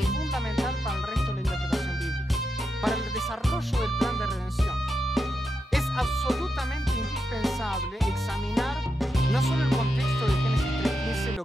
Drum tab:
HH |x-x-x-x-x-x-x-x-|x-x-x-x-x-x-x-x-|x-x-x-x-x-x-x-x-|x-x-x-x-x-x-x---|
SD |----o-------o---|--o-o-------o---|----o-------o---|-o--o-------o--o|
T1 |----------------|----------------|----------------|--------------o-|
BD |o-------o-o-----|o-------o-o-----|o-------o-o-----|o-------o-------|

HH |x-x-x-x-x-x-x-x-|
SD |----o-------o---|
T1 |----------------|
BD |o-------o-o-----|